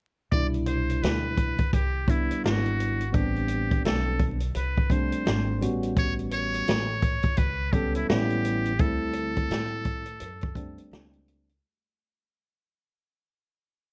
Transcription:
0.32 0.99 C2 medium
0.32 1.56 B2 medium
0.32 1.55 G3 medium
0.32 1.56 D4 medium
0.32 1.56 E4 medium
0.32 0.48 D5 loud
0.32 kick loud
0.32 closed hi-hat medium
0.54 closed hi-hat soft
0.66 1.04 C5 medium
0.66 closed hi-hat medium
0.90 closed hi-hat soft
1.02 1.57 D2 medium
1.02 1.73 B4 loud
1.02 snare loud
1.02 closed hi-hat medium
1.37 kick medium
1.37 closed hi-hat medium
1.58 muted upright bass stroke soft
1.58 kick medium
1.58 closed hi-hat soft
1.73 2.28 C2 medium
1.73 2.11 G4 medium
1.73 kick medium
1.73 closed hi-hat medium
2.08 3.02 G3 medium
2.08 3.02 B3 medium
2.08 3.02 D4 medium
2.08 3.03 E4 medium
2.08 2.44 E4 medium
2.08 kick medium
2.08 closed hi-hat medium
2.31 muted upright bass stroke soft
2.31 closed hi-hat medium
2.44 3.11 G#1 medium
2.44 3.11 F#4 medium
2.44 snare loud
2.44 closed hi-hat medium
2.66 closed hi-hat soft
2.80 closed hi-hat medium
3.01 closed hi-hat soft
3.11 3.82 A1 loud
3.11 4.37 G3 medium
3.11 4.37 B3 medium
3.11 4.37 C4 medium
3.11 4.37 D4 medium
3.11 3.16 F#4 medium
3.11 3.85 G4 loud
3.11 kick loud
3.11 closed hi-hat medium
3.36 closed hi-hat soft
3.48 closed hi-hat medium
3.71 kick medium
3.71 closed hi-hat soft
3.85 4.52 B1 medium
3.85 4.28 A4 medium
3.85 snare loud
3.85 closed hi-hat medium
4.19 kick medium
4.19 closed hi-hat medium
4.40 closed hi-hat medium
4.55 5.10 C2 medium
4.55 4.93 B4 medium
4.55 closed hi-hat medium
4.78 kick medium
4.90 5.60 G3 medium
4.90 5.61 A3 medium
4.90 5.62 C4 medium
4.90 5.62 D4 medium
4.90 5.62 C5 medium
4.90 kick medium
4.90 closed hi-hat medium
5.12 muted upright bass stroke soft
5.12 closed hi-hat medium
5.26 5.59 G#1 loud
5.26 snare loud
5.26 closed hi-hat medium
5.61 6.63 A1 medium
5.61 6.85 G3 medium
5.61 6.85 B3 medium
5.61 6.85 C#4 medium
5.61 6.85 F#4 medium
5.61 closed hi-hat medium
5.83 closed hi-hat soft
5.96 6.14 C#5 loud
5.96 kick loud
5.96 closed hi-hat medium
6.19 closed hi-hat soft
6.31 7.39 C#5 loud
6.31 closed hi-hat medium
6.54 closed hi-hat soft
6.68 7.22 A1 medium
6.68 snare loud
6.68 closed hi-hat medium
7.02 kick medium
7.02 closed hi-hat medium
7.23 muted upright bass stroke soft
7.23 kick medium
7.23 closed hi-hat medium
7.37 8.05 C#2 medium
7.37 7.74 B4 loud
7.37 kick loud
7.37 closed hi-hat medium
7.73 8.08 G3 medium
7.73 8.09 B3 medium
7.73 8.09 C#4 medium
7.73 7.95 G4 medium
7.73 8.10 A4 medium
7.73 kick medium
7.73 closed hi-hat medium
7.95 8.08 E4 medium
7.95 closed hi-hat medium
8.09 8.76 A1 loud
8.09 8.72 G3 medium
8.09 8.72 B3 medium
8.09 8.72 C#4 medium
8.09 8.72 E4 medium
8.09 8.82 G4 loud
8.09 snare loud
8.09 closed hi-hat medium
8.30 closed hi-hat soft
8.45 closed hi-hat medium
8.65 closed hi-hat soft
8.79 9.47 D2 loud
8.79 10.03 G3 medium
8.79 10.03 A3 medium
8.79 10.03 C4 medium
8.79 10.03 E4 medium
8.79 10.91 A4 loud
8.79 kick loud
8.79 closed hi-hat medium
9.13 closed hi-hat medium
9.36 kick medium
9.36 closed hi-hat soft
9.51 10.17 A2 medium
9.51 snare loud
9.51 closed hi-hat medium
9.85 kick medium
9.85 closed hi-hat medium
10.06 closed hi-hat medium
10.20 10.75 F#2 medium
10.20 closed hi-hat medium
10.41 kick medium
10.41 closed hi-hat soft
10.55 11.50 G3 medium
10.55 11.50 A3 medium
10.55 11.50 C4 medium
10.55 11.50 D4 medium
10.55 kick medium
10.55 closed hi-hat medium
10.78 closed hi-hat medium
10.91 11.58 C#2 medium
10.91 snare loud
10.91 closed hi-hat medium
11.13 closed hi-hat soft
11.28 closed hi-hat medium
11.49 closed hi-hat soft

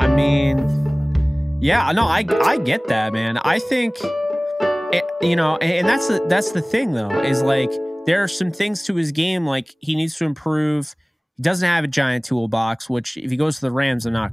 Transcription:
0.01 0.54 D2 medium
0.01 0.30 D4 medium
0.01 0.30 F#4 medium
0.01 0.29 A4 medium
0.01 0.29 D5 medium
0.01 1.12 D5 medium
0.01 kick loud
0.30 0.55 D4 soft
0.30 0.53 A4 soft
0.58 1.68 D2 medium
0.58 0.83 D4 medium
0.58 0.81 A4 medium
0.85 1.11 D4 medium
0.85 1.09 A4 soft
1.15 kick loud
1.71 1.98 F#2 medium
1.71 1.96 D4 medium
1.71 1.95 A4 medium
2.00 2.27 E2 medium
2.00 2.25 E4 soft
2.00 2.23 B4 soft
2.28 2.58 E4 medium
2.28 2.58 G#4 medium
2.28 2.54 B4 medium
2.28 2.87 B4 medium
2.28 2.55 E5 medium
2.56 2.82 E4 soft
2.56 2.80 B4 soft
2.85 3.10 E4 medium
2.85 3.09 B4 medium
2.85 3.45 C#5 medium
3.13 3.39 E4 soft
3.13 3.38 B4 soft
3.45 4.03 B4 medium
4.00 4.27 E4 medium
4.00 4.25 B4 soft
4.00 4.61 D5 medium
4.30 4.56 D4 soft
4.30 4.55 A4 soft
4.60 4.91 D4 medium
4.60 4.92 F#4 medium
4.60 4.89 A4 medium
4.60 5.18 D5 medium
4.60 4.90 D5 medium
4.90 5.17 D4 soft
4.90 5.15 A4 soft
5.21 5.46 A4 soft
5.21 5.80 B4 medium
5.25 5.48 D4 medium
5.51 5.79 D4 soft
5.51 5.77 A4 soft
5.83 6.50 C#4 medium
5.83 7.15 E4 medium
5.83 6.46 A4 medium
5.83 6.76 A4 medium
5.83 6.46 C#5 medium
6.46 6.75 C#4 medium
6.46 6.73 A4 soft
6.78 7.08 C#4 soft
6.78 7.06 A4 soft
7.10 10.63 C#4 medium
7.10 7.17 A4 medium
7.10 10.59 A4 medium
7.16 10.66 E4 medium
7.16 10.68 C#5 medium

